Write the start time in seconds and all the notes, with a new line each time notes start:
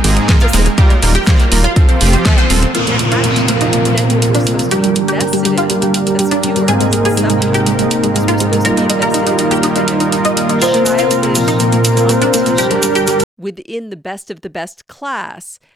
0.04 G#1 G#2 G#3 A#3 C4 D#4 G#4, open hi-hat
0.17 G#3, closed hi-hat
0.29 G#2 G#3 A#3 C4 D#4 A#4, kick, snare, closed hi-hat
0.41 F4, closed hi-hat
0.53 D#1 G#3 A#3 C4 D#4 A#4, open hi-hat
0.66 G#3, closed hi-hat
0.78 G3 A#3 D#4 F4 G4 A#4, kick, closed hi-hat
0.90 A#3, closed hi-hat
1.02 D#1 G3 A#3 D#4 F4 A#4, open hi-hat
1.15 G4, closed hi-hat
1.27 G3 A#3 D#4 F4 C5, kick, snare, closed hi-hat
1.39 A#3, closed hi-hat
1.52 D#1 G3 A#3 D#4 F4 A#4, open hi-hat
1.64 F4, closed hi-hat
1.76 F3 C4 F4 A4, kick, closed hi-hat
1.89 C4, closed hi-hat
2.01 F1 F3 C4 F4 G4, open hi-hat
2.13 C4, closed hi-hat
2.25 F3 C4 A4, kick, snare, closed hi-hat
2.38 C5, closed hi-hat
2.50 D#1 A#2 C4 F4 A4, open hi-hat
2.62 C4, closed hi-hat
2.75 A#2 C3 F3 A#3 C4 F4 A#4, closed hi-hat, downlifter
2.87 A#3, closed hi-hat
2.99 A#3, closed hi-hat
3.12 F4, closed hi-hat
3.24 A#3, closed hi-hat
3.36 A#3, closed hi-hat
3.48 A#3, closed hi-hat
3.61 D#4, closed hi-hat
3.73 A#3, closed hi-hat
3.85 A#3, closed hi-hat
3.98 closed hi-hat
4.10 A#3, closed hi-hat
4.22 A#3, closed hi-hat
4.35 D4, closed hi-hat
4.47 A#3, closed hi-hat
4.59 A#3, closed hi-hat
4.71 D3 G3 D4 G4 A#4, closed hi-hat
4.84 G3, closed hi-hat
4.96 G3, closed hi-hat
5.08 G4, closed hi-hat
5.21 G3, closed hi-hat
5.33 G3, closed hi-hat
5.45 G3, closed hi-hat
5.58 F4, closed hi-hat
5.70 G3, closed hi-hat
5.82 G3, closed hi-hat
5.94 closed hi-hat
6.07 G3, closed hi-hat
6.19 G3, closed hi-hat
6.31 D4, closed hi-hat
6.43 G3, closed hi-hat
6.56 G3, closed hi-hat
6.68 G#2 C3 G#3 A#3 C4 D#4 G#4 A#4, closed hi-hat
6.80 G#3, closed hi-hat
6.93 G#3, closed hi-hat
7.05 G#4, closed hi-hat
7.17 G#3, closed hi-hat
7.30 G#3, closed hi-hat
7.42 G#3, closed hi-hat
7.54 G4, closed hi-hat
7.66 G#3, closed hi-hat
7.79 G#3, closed hi-hat
7.91 closed hi-hat
8.03 G#3, closed hi-hat
8.16 G#3, closed hi-hat
8.28 F4, closed hi-hat
8.40 G#3, closed hi-hat
8.53 G#3, closed hi-hat
8.65 D#3 G3 A#3 D#4 F4 A#4, closed hi-hat
8.77 D#4, closed hi-hat
8.89 D#4, closed hi-hat
9.02 A#4, closed hi-hat
9.14 D#4, closed hi-hat
9.26 D#4, closed hi-hat
9.39 D#4, closed hi-hat
9.51 G4, closed hi-hat
9.63 D#4, closed hi-hat
9.76 D#4, closed hi-hat
9.88 closed hi-hat
10.00 D#4, closed hi-hat
10.12 D#4, closed hi-hat
10.25 D#4, closed hi-hat
10.37 D#4, closed hi-hat
10.49 D#4, closed hi-hat
10.62 A#2 C3 F3 C4 F4 A#4 C5, closed hi-hat, shaker
10.74 A#3, closed hi-hat
10.86 A#3, closed hi-hat, shaker
10.98 F4, closed hi-hat, shaker
11.11 A#3, closed hi-hat, shaker
11.23 A#3, closed hi-hat
11.35 A#3 A#4, closed hi-hat, shaker
11.48 D#4, closed hi-hat, shaker
11.59 A#3, closed hi-hat, shaker
11.72 A#3, closed hi-hat
11.85 closed hi-hat, shaker
11.97 A#3, closed hi-hat, shaker
12.09 A#3 C5, closed hi-hat, shaker
12.22 D4, closed hi-hat
12.34 A#3, closed hi-hat, shaker
12.46 A#3, closed hi-hat, shaker
12.58 D3 G3 D4 G4 A#4, closed hi-hat, shaker
12.71 G3, closed hi-hat
12.83 G3 A#4, closed hi-hat, shaker
12.95 G4, closed hi-hat, shaker
13.07 G3, closed hi-hat, shaker
13.20 G3, closed hi-hat, shaker